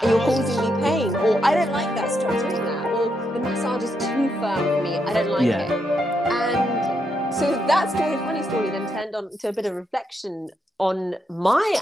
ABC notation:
X:1
M:4/4
L:1/8
Q:"Swing 16ths" 1/4=106
K:Gm
V:1 name="Upright piano"
c2 B2 d2 z c | B2 B2 z4 | d2 c2 d f f g- | g6- g z |]
V:2 name="Steel-string acoustic guitar"
[G,,D,G,B,DG]4 [G,B,DG]2 [G,B,DG]2 | [E,G,B,EG]4 [G,B,EG]2 [G,B,EG]2 | [D,F,DFA]2 [F,DFA]2 [F,DFA]2 [F,DFA] [C,G,CEG]- | [C,G,CEG]2 [G,CEG]2 [G,CEG]2 [G,CEG]2 |]